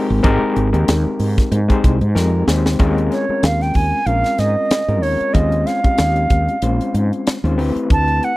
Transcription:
0.00 0.22 G#3 medium
0.00 0.22 C4 medium
0.00 0.21 D#4 medium
0.00 0.22 G4 medium
0.00 0.22 A#4 medium
0.10 0.23 G#1 medium
0.23 0.40 G#1 loud
0.23 0.69 G#3 loud
0.23 0.68 C4 loud
0.23 0.69 D#4 loud
0.23 0.69 G4 loud
0.23 0.69 A#4 loud
0.23 kick medium
0.23 closed hi-hat medium
0.43 muted fretless electric bass stroke soft
0.56 0.72 G#1 medium
0.56 closed hi-hat medium
0.73 0.87 D#2 medium
0.73 1.59 G#3 medium
0.73 1.59 C4 medium
0.73 1.59 D#4 medium
0.73 1.59 G4 medium
0.73 1.59 A#4 medium
0.73 closed hi-hat soft
0.88 1.04 D#2 medium
0.88 snare loud
0.88 closed hi-hat medium
1.06 muted fretless electric bass stroke soft
1.19 1.36 G#2 medium
1.19 open hi-hat medium
1.38 kick medium
1.38 snare soft
1.38 closed hi-hat soft
1.51 1.68 G#2 medium
1.51 closed hi-hat medium
1.68 1.98 G#3 loud
1.68 1.98 C4 medium
1.68 1.98 D#4 medium
1.68 1.98 G4 medium
1.68 1.98 C5 loud
1.68 kick medium
1.68 closed hi-hat soft
1.84 2.00 C2 medium
1.84 kick medium
1.84 closed hi-hat medium
2.00 2.14 G#2 medium
2.00 2.08 G4 soft
2.00 2.08 C5 soft
2.00 closed hi-hat soft
2.15 2.44 F2 medium
2.15 2.45 G#3 medium
2.15 2.45 C4 medium
2.15 2.45 D#4 medium
2.15 2.45 G4 medium
2.15 2.45 A#4 medium
2.15 snare medium
2.47 2.76 D#2 medium
2.47 2.77 G#3 medium
2.47 2.77 C4 medium
2.47 2.77 D#4 medium
2.47 2.77 G4 medium
2.47 2.77 C5 medium
2.47 snare medium
2.66 snare medium
2.79 3.08 D#2 medium
2.79 3.24 G#3 loud
2.79 3.24 C4 medium
2.79 3.24 C#4 loud
2.79 3.24 F4 medium
2.79 3.24 A#4 loud
2.79 kick medium
2.79 closed hi-hat medium
2.98 closed hi-hat soft
3.12 3.46 C#5 medium
3.12 snare soft
3.12 closed hi-hat soft
3.29 4.01 G#3 medium
3.29 4.01 C4 medium
3.29 4.01 C#4 medium
3.29 4.01 F4 medium
3.29 4.01 A#4 medium
3.29 muted fretless electric bass stroke soft
3.43 3.72 D#2 medium
3.43 3.64 F5 medium
3.43 snare loud
3.43 closed hi-hat medium
3.61 3.78 G5 medium
3.61 snare soft
3.61 closed hi-hat soft
3.74 3.91 D#2 medium
3.74 4.08 G#5 medium
3.74 kick medium
3.74 open hi-hat medium
4.06 4.23 A#1 medium
4.06 4.81 G#3 medium
4.06 4.81 C4 soft
4.06 4.81 C#4 medium
4.06 4.81 F4 medium
4.06 4.81 A#4 medium
4.06 4.41 F5 medium
4.06 closed hi-hat medium
4.24 muted fretless electric bass stroke soft
4.24 snare soft
4.24 closed hi-hat soft
4.38 4.55 G#2 medium
4.38 5.04 D#5 medium
4.38 snare soft
4.38 closed hi-hat soft
4.71 muted fretless electric bass stroke soft
4.71 snare loud
4.71 closed hi-hat medium
4.88 5.02 G#2 medium
4.88 5.31 G#3 medium
4.88 5.31 C4 medium
4.88 5.31 C#4 medium
4.88 5.31 F4 medium
4.88 5.31 A#4 medium
4.88 closed hi-hat soft
5.02 5.18 D#2 medium
5.02 5.35 C#5 medium
5.02 open hi-hat medium
5.21 muted fretless electric bass stroke soft
5.21 closed hi-hat soft
5.33 5.63 D#2 medium
5.33 5.79 G#3 medium
5.33 5.79 C4 medium
5.33 5.79 C#4 medium
5.33 5.80 F4 medium
5.33 5.79 C5 medium
5.33 5.68 D#5 medium
5.33 kick medium
5.33 closed hi-hat medium
5.52 closed hi-hat soft
5.67 6.95 F5 medium
5.67 snare soft
5.67 closed hi-hat medium
5.84 6.56 G#3 medium
5.84 6.56 C4 medium
5.84 6.56 C#4 medium
5.84 6.56 F4 soft
5.84 6.56 G4 medium
5.84 muted fretless electric bass stroke soft
5.84 kick medium
5.84 closed hi-hat soft
5.98 6.27 D#2 medium
5.98 snare loud
5.98 closed hi-hat medium
6.16 closed hi-hat soft
6.30 6.47 D#2 medium
6.30 kick medium
6.30 closed hi-hat medium
6.48 closed hi-hat soft
6.62 6.79 A#1 medium
6.62 7.36 G#3 medium
6.62 7.36 C4 medium
6.62 7.36 C#4 medium
6.62 7.36 F4 medium
6.62 7.37 C5 medium
6.62 closed hi-hat medium
6.81 closed hi-hat soft
6.94 7.11 G#2 medium
6.94 closed hi-hat medium
7.13 closed hi-hat soft
7.27 muted fretless electric bass stroke soft
7.27 snare medium
7.27 closed hi-hat medium
7.44 7.58 D#2 medium
7.44 7.59 G#3 medium
7.44 7.57 C4 medium
7.44 7.59 C#4 medium
7.44 7.59 F4 medium
7.44 7.59 C5 medium
7.44 closed hi-hat soft
7.58 7.74 D2 medium
7.58 8.32 A3 medium
7.58 8.32 C4 medium
7.58 8.32 E4 medium
7.58 8.32 G4 medium
7.58 8.32 B4 medium
7.58 open hi-hat medium
7.76 muted fretless electric bass stroke soft
7.76 closed hi-hat soft
7.90 8.19 D2 medium
7.90 8.26 A5 loud
7.90 kick medium
7.90 closed hi-hat medium
8.08 closed hi-hat soft
8.23 8.36 F#5 medium
8.23 closed hi-hat medium

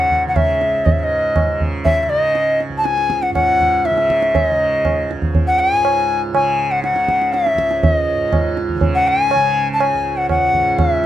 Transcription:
0.00 2.68 C#2 medium
0.00 0.84 G#2 soft
0.00 0.26 C#3 medium
0.00 0.26 F#5 medium
0.11 tabla ge soft
0.26 1.46 C#3 soft
0.26 0.37 F#5 soft
0.36 0.87 E5 medium
0.36 tabla na medium
0.36 tabla ge medium
0.61 tabla te medium
0.84 3.30 G#2 medium
0.84 0.93 D#5 medium
0.84 tabla tin medium
0.84 tabla ge medium
0.92 0.99 E5 medium
0.99 1.04 E5 medium
1.04 1.61 D#5 medium
1.36 tabla na medium
1.36 tabla ge medium
1.46 2.07 C#3 medium
1.61 tabla ge medium
1.84 2.03 E5 medium
1.84 tabla tin medium
1.84 tabla ge medium
2.03 3.91 C#3 medium
2.03 2.11 E5 medium
2.09 2.60 D#5 medium
2.35 tabla te medium
2.60 tabla te medium
2.69 5.12 C#2 medium
2.77 2.86 A5 medium
2.85 3.24 G#5 medium
2.85 tabla te medium
2.98 tabla te medium
3.10 tabla ke medium
3.22 3.33 F#5 medium
3.22 tabla te medium
3.30 5.72 G#2 medium
3.30 3.87 F#5 medium
3.35 tabla na medium
3.35 tabla ge medium
3.60 tabla ge soft
3.85 4.37 E5 medium
3.85 tabla te medium
3.91 4.51 C#3 medium
3.98 tabla te medium
4.10 tabla ke medium
4.22 tabla te medium
4.35 5.10 D#5 medium
4.35 tabla tin medium
4.35 tabla ge medium
4.51 6.33 C#3 medium
4.85 tabla na medium
4.85 tabla ge medium
5.11 7.54 C#2 medium
5.11 tabla te medium
5.22 tabla ge soft
5.35 tabla tin medium
5.35 tabla ge medium
5.47 5.61 F#5 medium
5.59 6.22 G#5 loud
5.72 8.14 G#2 medium
5.85 tabla na medium
6.33 6.93 C#3 medium
6.33 6.73 G#5 medium
6.33 tabla na medium
6.71 6.83 F#5 medium
6.83 7.35 F#5 medium
6.83 tabla te medium
6.93 8.75 C#3 medium
6.93 tabla te medium
7.08 tabla ke medium
7.22 tabla te medium
7.33 7.85 E5 medium
7.33 tabla te medium
7.47 tabla te medium
7.54 9.93 C#2 medium
7.58 tabla ke medium
7.71 tabla te medium
7.83 8.57 D#5 medium
7.83 tabla tin medium
7.83 tabla ge medium
8.14 10.52 G#2 medium
8.33 tabla na medium
8.33 tabla ge medium
8.57 tabla te medium
8.69 tabla ge medium
8.75 9.35 C#3 medium
8.81 tabla tin medium
8.81 tabla ge medium
8.95 9.09 F#5 medium
9.08 9.69 G#5 loud
9.31 11.05 C#3 medium
9.31 tabla na medium
9.73 9.82 A5 medium
9.80 10.18 G#5 medium
9.80 tabla na medium
9.94 11.05 C#2 medium
10.17 10.29 F#5 medium
10.29 10.80 F#5 loud
10.29 tabla na medium
10.29 tabla ge medium
10.53 11.05 G#2 medium
10.53 tabla ge medium
10.78 11.05 E5 medium
10.78 tabla na medium
10.78 tabla ge medium

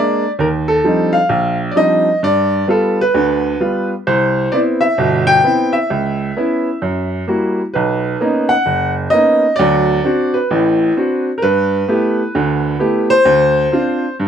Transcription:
0.00 0.23 G#3 medium
0.00 0.23 A#3 soft
0.00 0.24 D4 medium
0.00 0.30 D5 medium
0.39 0.78 D#2 medium
0.39 0.47 A#4 medium
0.68 1.15 A4 medium
0.84 1.16 F3 medium
0.84 1.16 G3 soft
0.84 1.16 C4 soft
0.84 1.16 D4 soft
0.84 1.17 D#4 medium
1.13 1.56 F5 medium
1.29 1.69 A#1 medium
1.71 1.76 D5 medium
1.76 2.08 F3 soft
1.76 2.08 G3 soft
1.76 2.08 C4 soft
1.76 2.08 D4 soft
1.76 2.08 D#4 medium
1.76 2.19 D#5 loud
2.23 2.62 G2 medium
2.23 2.66 D5 medium
2.67 3.00 G3 medium
2.67 3.00 B3 soft
2.67 3.00 F4 medium
2.67 2.97 A4 medium
3.01 3.88 B4 loud
3.14 3.54 D2 medium
3.14 3.54 D3 medium
3.60 3.92 G3 soft
3.60 3.92 B3 soft
3.60 3.92 F4 medium
4.07 4.46 C2 medium
4.07 4.54 C5 medium
4.52 4.84 B3 medium
4.52 4.84 C4 soft
4.52 4.85 E4 medium
4.52 4.59 D5 medium
4.81 5.29 E5 medium
4.98 5.38 G1 medium
4.98 5.38 B2 medium
5.27 5.75 G5 loud
5.44 5.76 B3 soft
5.44 5.76 C4 soft
5.44 5.76 E4 medium
5.73 7.07 E5 medium
5.90 6.30 C#2 medium
6.37 6.68 B3 medium
6.37 6.68 C#4 soft
6.37 6.69 E4 medium
6.82 7.22 F#2 medium
7.28 7.60 G3 soft
7.28 7.60 A#3 soft
7.28 7.60 E4 soft
7.28 7.60 F#4 medium
7.74 8.14 B1 medium
7.74 8.52 B4 medium
8.21 8.52 A#3 medium
8.21 8.52 B3 soft
8.21 8.52 C#4 medium
8.21 8.53 D#4 medium
8.49 8.92 F#5 medium
8.66 9.06 F#1 medium
9.10 9.44 A#3 soft
9.10 9.44 B3 soft
9.10 9.45 C#4 soft
9.10 9.45 D#4 medium
9.10 9.54 D#5 loud
9.56 9.98 D2 medium
9.56 9.98 F#3 medium
9.56 10.35 D5 loud
10.04 10.36 C4 soft
10.04 10.36 D4 soft
10.04 10.36 F#4 medium
10.34 11.22 B4 medium
10.51 10.90 A1 medium
10.51 10.90 A2 medium
10.97 11.28 C4 soft
10.97 11.28 D4 soft
10.97 11.29 F#4 medium
11.38 11.42 A#4 medium
11.42 11.82 G2 medium
11.42 13.16 B4 medium
11.88 12.20 A3 medium
11.88 12.20 B3 medium
11.88 12.20 E4 soft
11.88 12.21 G4 medium
12.35 12.74 D2 medium
12.35 12.74 D3 medium
12.79 13.12 A3 soft
12.79 13.12 B3 medium
12.79 13.12 E4 soft
12.79 13.12 G4 medium
13.10 14.14 C5 loud
13.25 13.65 D2 medium
13.72 14.04 C4 medium
13.72 14.04 D4 soft
13.72 14.04 F4 medium
14.20 14.28 G2 medium

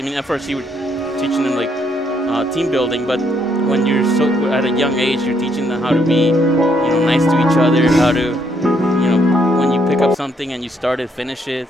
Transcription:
0.20 2.90 C#4 medium
0.20 5.62 F#4 medium
0.20 2.90 D#5 medium
2.93 5.63 G#3 medium
2.93 5.63 B3 medium
2.93 5.63 A#4 medium
5.66 8.36 E3 medium
5.66 8.36 C#4 medium
5.66 8.36 D#4 medium
5.66 8.36 B4 medium
5.90 6.00 E3 medium
5.90 6.01 C#4 medium
5.90 6.01 D#4 medium
5.90 6.01 B4 loud
6.06 6.56 E3 medium
6.06 6.57 C#4 medium
6.06 6.58 D#4 medium
6.11 6.59 B4 medium
6.57 7.24 E3 medium
6.57 7.25 C#4 medium
6.57 7.26 D#4 medium
6.62 7.27 B4 medium
7.27 7.41 E3 medium
7.27 7.42 C#4 medium
7.27 7.43 D#4 medium
7.27 7.43 B4 medium
7.42 7.84 E3 medium
7.42 7.85 C#4 medium
7.42 7.85 D#4 medium
7.47 7.86 C#5 medium
7.86 8.02 E3 medium
7.86 8.02 C#4 medium
7.86 8.03 D#4 medium
7.86 8.03 B4 medium
8.38 10.14 F#3 medium
8.38 10.14 B3 medium
8.38 10.14 E4 medium
8.38 10.14 G#4 medium
8.63 8.73 F#3 medium
8.63 8.73 B3 medium
8.63 8.74 E4 medium
8.63 8.74 G#4 loud
8.79 9.29 F#3 medium
8.79 9.30 B3 medium
8.79 9.31 E4 medium
8.84 9.31 G#4 medium
9.30 9.97 F#3 medium
9.30 9.98 B3 medium
9.30 9.99 E4 medium
9.35 10.00 G#4 medium
9.99 10.14 F#3 medium
9.99 10.14 B3 medium
9.99 10.14 E4 medium
9.99 10.14 G#4 loud

